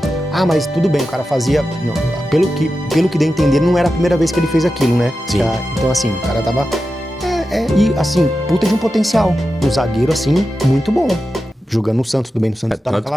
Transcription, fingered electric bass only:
X:1
M:4/4
L:1/16
Q:1/4=62
K:C
V:1 name="Fingered electric bass" clef=bass
G,,,4- G,,, z A,,,4 G,,,4 B,,,2 | C,,4- C,, z B,,,4 C,,4 C,,2 | D,,4- D,, z E,,2 C,,2 C,,4 B,,,2 |]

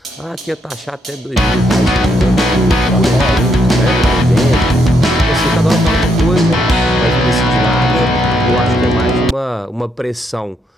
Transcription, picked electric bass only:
X:1
M:4/4
L:1/8
Q:1/4=180
K:Amix
V:1 name="Picked electric bass" clef=bass
z8 | B,,, B,,, B,,, B,,, B,,, B,,, B,,, B,,, | B,,, B,,, B,,, B,,, B,,, B,,, B,,, B,,, | E,,, E,,, E,,, E,,, E,,, E,,, E,,, A,,, |
A,,, A,,, A,,, A,,, A,,, A,,, A,,, A,,, | B,,,8- | B,,,8 |]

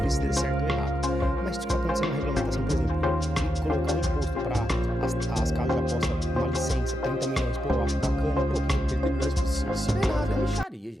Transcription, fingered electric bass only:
X:1
M:4/4
L:1/8
Q:"Swing 16ths" 1/4=90
K:Ebmix
V:1 name="Fingered electric bass" clef=bass
D,,4 z3 A,,, | E,,4- E,, B,,, B,,,2 | E,,4 z3 D,, | D,,4- D,, A,,, A,,,2 |]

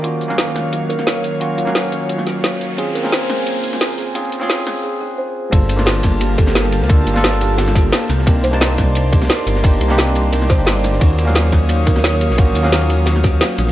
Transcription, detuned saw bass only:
X:1
M:4/4
L:1/16
Q:1/4=175
K:Eblyd
V:1 name="Detuned saw bass" clef=bass
z16 | z16 | z16 | z16 |
G,,,12- G,,,3 D,,- | D,,2 G,,,8- G,,,2 z2 C,,2- | C,,2 C,,8- C,,2 z2 G,,,2- | G,,,2 C,,6 C,,3 G,,,4- G,,, |
E,,12- E,,3 B,,,- | B,,,2 E,,8- E,,2 z2 B,,,2 |]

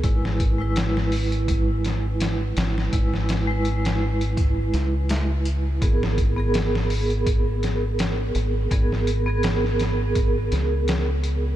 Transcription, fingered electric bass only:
X:1
M:4/4
L:1/8
Q:"Swing 16ths" 1/4=83
K:G#m
V:1 name="Fingered electric bass" clef=bass
G,,,6- G,,, G,,, | G,,,4- G,,, C,,3 | G,,,6- G,,, G,,, | G,,,4- G,,, C,,3 |]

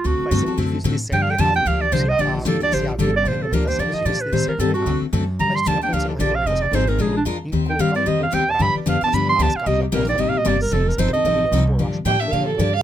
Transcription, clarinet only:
X:1
M:4/4
L:1/16
Q:"Swing" 1/4=225
K:Gm
V:1 name="Clarinet"
^F8 z8 | (3g2 f2 g2 a2 g2 f2 d2 c2 e2 | d2 F2 A2 d2 c2 F2 A2 d2 | [K:Bb] c2 A2 B2 c2 d2 e2 d2 _c2 |
c2 B2 A2 _G4 z6 | b2 c'2 a2 g2 f2 A2 d2 f2 | e2 d2 c2 B2 _A2 D2 z4 | z2 g2 f2 d2 e2 f2 g2 a2 |
=b2 d2 f2 a2 b2 c'2 a2 f2 | e2 G2 B2 d2 (3e2 f2 e2 d2 B2 | A2 B2 c2 e8- e z | [K:Gm] z16 |]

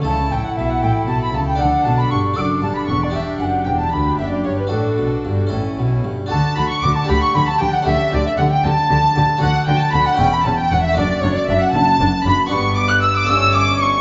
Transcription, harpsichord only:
X:1
M:6/8
L:1/8
Q:3/8=77
K:D
V:1 name="Harpsichord"
[A,Ae]6 | [DAd]3 [DAd]3 | [DGd]6 | [DFA]3 [CEA]3 |
[DFA]3 [DG]3 | [CGA]6 | [DFA]3 [CEc]3 | [A,Dd]6 |
[B,Dd]3 [A,CA]3 |]
V:2 name="Harpsichord" clef=bass
C, A,, B,, A,, B,, C, | D, B,, G,, F,, G,, E,, | G,, F,, E,, D,, F,, G,, | A,, B,, G,, A,, B,, G,, |
D, D, D, D, D, D, | D, D, D, D, D, D, | D, D, D, E,, E,, E,, | F,, F,, F,, F,, F,, F,, |
G,,3 G,,3 |]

